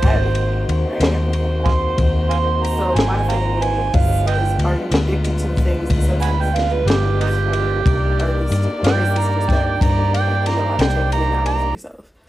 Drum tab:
RD |xxxxxxxxxxxx|xxxxxxxxxxxx|xxxxxxxxxxxx|
SD |---o-o---o--|---o----oo--|---o-o--oo--|
BD |o----oo-----|o----oo-----|o----oo-----|